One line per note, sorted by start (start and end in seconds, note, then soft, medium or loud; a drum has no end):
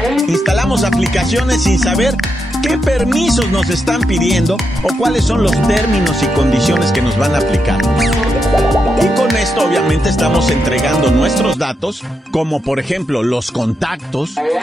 0.05 shaker soft
0.18 0.32 D4 medium
0.18 shaker medium
0.34 0.47 G4 medium
0.34 shaker soft
0.48 0.78 C2 medium
0.48 kick loud
0.48 shaker soft
0.63 0.76 G3 medium
0.77 0.89 A#1 loud
0.77 0.91 A#3 medium
0.77 shaker medium
0.92 1.23 C2 medium
0.92 1.21 A#3 medium
0.92 shaker soft
1.06 finger snap medium
1.06 kick loud
1.06 shaker soft
1.22 1.32 F#2 medium
1.22 1.35 C4 medium
1.22 shaker soft
1.36 1.96 C2 medium
1.36 shaker medium
1.52 1.65 D#4 medium
1.52 shaker soft
1.65 1.81 C4 medium
1.65 kick medium
1.65 shaker soft
1.81 1.94 A#3 medium
1.95 2.70 G1 medium
1.95 2.10 G3 medium
1.95 shaker medium
2.10 shaker soft
2.24 finger snap medium
2.24 kick medium
2.24 shaker soft
2.39 shaker soft
2.53 2.68 C4 medium
2.53 shaker medium
2.69 3.13 C2 medium
2.69 2.83 D#4 medium
2.69 shaker soft
2.83 kick loud
2.83 shaker soft
2.99 3.11 G3 medium
2.99 shaker soft
3.13 3.24 A#1 medium
3.13 3.27 A#3 medium
3.13 shaker medium
3.28 3.60 C2 medium
3.28 3.56 A#3 loud
3.28 shaker soft
3.42 finger snap loud
3.42 kick loud
3.42 shaker soft
3.57 3.68 F#2 medium
3.57 3.71 C4 medium
3.57 shaker soft
3.71 4.24 C2 medium
3.71 shaker medium
3.87 4.00 D#4 medium
3.87 shaker soft
4.00 4.16 C4 medium
4.00 kick medium
4.00 shaker soft
4.16 4.29 A#3 medium
4.16 shaker soft
4.30 4.42 A#1 medium
4.30 4.45 G3 medium
4.30 shaker medium
4.46 shaker soft
4.59 finger snap medium
4.59 kick medium
4.59 shaker soft
4.75 shaker soft
4.89 5.04 C4 medium
4.89 shaker medium
5.05 5.15 G1 medium
5.05 5.18 D#4 medium
5.05 shaker soft
5.19 5.50 G1 medium
5.19 kick loud
5.19 shaker soft
5.35 5.47 G3 medium
5.46 5.59 D2 loud
5.46 7.79 G3 medium
5.46 7.80 A#3 medium
5.46 5.62 A#3 medium
5.46 7.80 D4 medium
5.46 7.81 A#4 medium
5.46 cajon slap medium
5.46 shaker medium
5.63 5.96 G1 medium
5.63 5.91 A#3 medium
5.63 shaker soft
5.77 finger snap loud
5.77 kick loud
5.77 shaker soft
5.93 6.03 C2 medium
5.93 6.06 D4 medium
5.93 shaker soft
6.06 6.66 G1 medium
6.06 shaker medium
6.23 6.36 G4 medium
6.23 cajon bass medium
6.23 cajon slap medium
6.23 shaker soft
6.36 6.51 D4 medium
6.36 kick loud
6.36 shaker soft
6.52 6.64 A#3 medium
6.65 7.41 G2 medium
6.65 6.81 G3 medium
6.65 shaker medium
6.82 shaker soft
6.95 finger snap medium
6.95 kick medium
6.95 shaker soft
7.11 shaker soft
7.24 7.39 D4 medium
7.24 shaker medium
7.40 7.85 G1 medium
7.40 7.53 G4 medium
7.40 shaker soft
7.54 kick loud
7.54 shaker soft
7.69 7.82 G3 medium
7.82 7.94 D2 loud
7.82 9.87 G3 medium
7.82 7.97 A#3 medium
7.82 9.87 A#3 medium
7.82 9.88 D4 medium
7.82 cajon slap medium
7.82 shaker medium
7.86 9.89 A#4 medium
7.98 8.31 G1 medium
7.98 8.27 A#3 loud
7.98 shaker soft
8.13 finger snap loud
8.13 kick loud
8.13 shaker soft
8.28 8.39 C2 medium
8.28 8.41 D4 medium
8.28 shaker soft
8.42 8.95 G1 medium
8.42 shaker medium
8.58 8.71 G4 medium
8.58 cajon bass medium
8.58 cajon slap medium
8.58 shaker soft
8.71 8.86 D4 medium
8.71 kick loud
8.71 shaker soft
8.88 9.00 A#3 medium
9.01 9.16 G3 medium
9.01 cajon bass medium
9.01 shaker medium
9.17 shaker soft
9.30 finger snap medium
9.30 kick loud
9.30 shaker soft
9.46 shaker soft
9.60 9.74 D4 medium
9.60 shaker medium
9.75 9.89 G4 medium
9.75 shaker soft
9.89 10.19 C2 medium
9.89 kick loud
9.89 shaker soft
10.05 10.17 G3 medium
10.16 10.30 A#1 medium
10.16 11.55 G3 medium
10.16 10.33 A#3 medium
10.16 11.55 C4 medium
10.16 11.55 D#4 medium
10.16 cajon slap medium
10.16 shaker medium
10.20 11.55 A#4 medium
10.34 10.64 C2 medium
10.34 10.62 A#3 loud
10.34 shaker soft
10.48 finger snap loud
10.48 kick loud
10.48 shaker soft
10.63 10.73 F#2 medium
10.63 10.77 C4 medium
10.63 shaker soft
10.77 11.36 C2 medium
10.77 shaker medium
10.93 11.06 D#4 medium
10.93 cajon bass medium
10.93 cajon slap medium
10.93 shaker soft
11.06 11.21 C4 medium
11.06 kick loud
11.06 shaker soft
11.22 11.35 A#3 medium
11.36 11.55 G1 medium
11.36 11.51 G3 medium
11.36 shaker medium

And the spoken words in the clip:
instalamos aplicaciones sin saber qué permisos nos están pidiendo o cuáles son los términos y condiciones que nos van a aplicar. Y con esto obviamente estamos entregando nuestros datos, como por ejemplo los contactos,